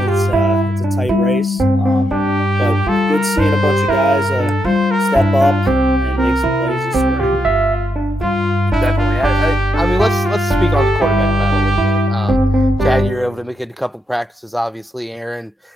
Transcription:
0.00 0.29 G2 medium
0.08 0.33 F4 medium
0.08 0.21 G4 medium
0.33 1.05 G2 medium
0.33 0.60 E4 medium
0.33 0.81 E4 medium
0.84 0.97 D4 medium
1.09 1.56 G3 loud
1.09 1.37 E4 medium
1.60 2.07 G2 medium
1.60 1.74 C4 medium
1.86 1.99 C4 medium
2.11 2.83 G2 medium
2.11 2.38 D4 medium
2.11 2.90 G4 loud
2.62 2.75 D4 medium
2.86 3.34 G3 medium
2.86 3.14 F4 medium
2.86 3.15 A4 medium
3.14 3.40 A#4 medium
3.38 3.85 G2 medium
3.38 3.51 D4 medium
3.38 3.91 C5 loud
3.63 3.77 G4 medium
3.88 4.61 G2 medium
3.88 4.16 E4 medium
3.88 4.41 A#4 medium
4.39 4.53 D4 medium
4.39 4.67 A4 medium
4.64 5.12 G3 loud
4.64 4.92 F4 medium
4.64 4.92 C5 medium
4.91 5.17 A#4 medium
5.15 5.63 G2 medium
5.15 5.29 D4 medium
5.15 5.43 E4 medium
5.41 5.55 D4 medium
5.41 5.68 F4 medium
5.66 6.39 C2 medium
5.66 5.94 C4 medium
5.66 6.17 G4 medium
6.18 6.32 C4 medium
6.18 6.70 A#4 medium
6.43 6.90 C3 loud
6.43 6.71 E4 medium
6.68 6.95 A4 medium
6.94 7.41 C2 medium
6.94 7.08 C4 medium
6.94 7.21 G4 medium
7.19 7.95 F4 medium
7.19 7.33 G4 medium
7.45 8.17 G1 medium
7.45 7.72 E5 loud
7.96 8.09 D4 medium
8.21 8.68 G2 medium
8.21 8.48 F4 medium
8.21 8.69 F4 medium
8.72 9.19 G1 medium
8.72 8.86 D4 medium
8.72 8.96 E4 medium
8.98 9.11 D4 medium
8.98 9.21 F4 medium
9.23 9.95 G1 medium
9.23 9.51 D4 medium
9.23 9.76 G4 medium
9.74 9.88 D4 medium
9.74 9.99 A4 medium
9.99 10.52 G2 medium
9.99 10.27 F4 medium
9.99 10.27 G4 medium
10.26 10.78 F4 medium
10.50 10.98 G1 medium
10.50 10.64 D4 medium
10.76 10.90 G4 medium
10.76 11.03 A4 medium
11.01 11.74 G1 loud
11.01 11.29 E4 medium
11.01 12.54 G4 loud
11.52 11.66 D4 medium
11.78 12.30 G2 medium
11.78 12.05 E4 medium
12.29 12.76 G1 loud
12.29 12.42 C4 medium
12.54 12.68 C4 medium
12.79 13.03 G1 medium
12.79 13.03 G3 medium
12.79 13.04 D4 medium

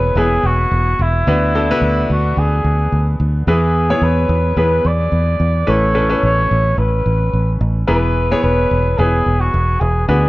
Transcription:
0.00 0.11 E1 medium
0.00 1.28 E3 medium
0.00 0.17 B3 medium
0.00 0.17 E4 medium
0.00 0.17 G#4 medium
0.00 0.17 B4 medium
0.00 0.19 B4 loud
0.00 1.28 C#5 medium
0.15 0.38 E1 loud
0.15 1.15 B3 medium
0.15 1.15 E4 medium
0.15 1.15 G#4 medium
0.15 0.47 G#4 loud
0.15 1.15 B4 medium
0.43 0.66 E1 medium
0.43 1.03 F#4 loud
0.71 0.94 E1 loud
0.99 1.21 E1 loud
0.99 2.10 E4 loud
1.27 1.72 D2 loud
1.27 2.06 D3 medium
1.27 1.52 B3 medium
1.27 1.52 D4 medium
1.27 1.52 F#4 medium
1.27 1.52 B4 medium
1.55 1.68 B3 medium
1.55 1.68 D4 medium
1.55 1.68 F#4 medium
1.55 1.68 A4 medium
1.71 2.66 B3 medium
1.71 2.66 D4 medium
1.71 2.66 F#4 medium
1.71 2.66 B4 loud
1.81 2.04 D2 loud
2.09 2.32 D2 loud
2.09 2.40 F#4 medium
2.37 2.59 D2 medium
2.37 3.20 G#4 medium
2.64 2.87 D2 medium
2.92 3.15 D2 medium
3.20 3.42 D2 loud
3.47 3.92 E2 loud
3.47 4.26 E3 medium
3.47 3.85 B3 medium
3.47 3.85 E4 medium
3.47 3.85 G#4 medium
3.47 4.05 G#4 medium
3.47 3.85 B4 medium
3.90 4.50 B3 medium
3.90 4.50 E4 medium
3.90 4.50 G#4 medium
3.90 4.50 C#5 medium
4.02 4.24 E2 loud
4.02 4.57 B4 loud
4.29 4.52 E2 loud
4.57 4.80 E2 medium
4.57 5.56 B3 medium
4.57 5.56 E4 medium
4.57 5.56 G#4 medium
4.57 5.56 B4 medium
4.57 4.88 B4 loud
4.85 5.07 E2 loud
4.85 5.71 D5 loud
5.12 5.35 E2 medium
5.40 5.63 E2 loud
5.67 6.13 A1 loud
5.67 6.46 A2 medium
5.67 5.92 C#4 medium
5.67 5.92 E4 medium
5.67 5.92 A4 medium
5.67 5.92 B4 medium
5.67 6.24 C#5 loud
5.95 6.08 C#4 medium
5.95 6.08 E4 medium
5.95 6.08 A4 medium
5.95 6.08 B4 medium
6.09 7.05 C#4 medium
6.09 7.05 E4 medium
6.09 7.06 A4 medium
6.09 7.06 B4 medium
6.23 6.46 A1 loud
6.23 6.75 C#5 loud
6.51 6.73 A1 loud
6.78 7.00 A1 medium
6.78 7.57 B4 medium
7.06 7.28 A1 loud
7.33 7.56 A1 medium
7.61 7.83 A1 loud
7.87 8.33 E1 loud
7.87 8.67 E3 medium
7.87 8.25 B3 medium
7.87 8.25 E4 medium
7.87 8.25 G#4 medium
7.87 8.25 B4 medium
7.87 8.40 B4 loud
8.31 8.91 B3 medium
8.31 8.91 E4 medium
8.31 8.91 G#4 medium
8.31 8.91 C#5 medium
8.43 8.66 E1 loud
8.43 8.99 B4 loud
8.71 8.94 E1 loud
8.98 9.21 E1 loud
8.98 9.97 B3 medium
8.98 9.97 E4 medium
8.98 9.42 G#4 loud
8.98 9.97 G#4 medium
8.98 9.97 B4 medium
9.26 9.49 E1 medium
9.40 9.82 F#4 medium
9.54 9.76 E1 loud
9.80 10.04 E1 loud
9.80 10.07 G#4 loud
10.08 10.29 D2 loud
10.08 10.29 D3 medium
10.08 10.29 B3 medium
10.08 10.29 D4 medium
10.08 10.29 F#4 medium
10.08 10.29 G#4 loud
10.08 10.29 B4 medium

